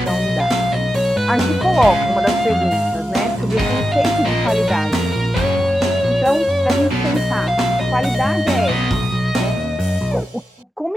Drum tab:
HH |o---o---o---o---|o---o---o---o---|o---o---o---o---|o---o---o---o---|
SD |----o-------o--o|----o-------o--o|----o-------o---|----o-------o--o|
BD |----------------|o---------------|o---------------|o---------------|

HH |o---o---o---o---|o---o---o-------|
SD |----o-------o---|----o-----------|
BD |----------------|o---------------|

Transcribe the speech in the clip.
da unidade. A Gi coloca uma das perguntas, né, sobre o conceito de qualidade. Então, para a gente pensar, que qualidade é essa? Né? Como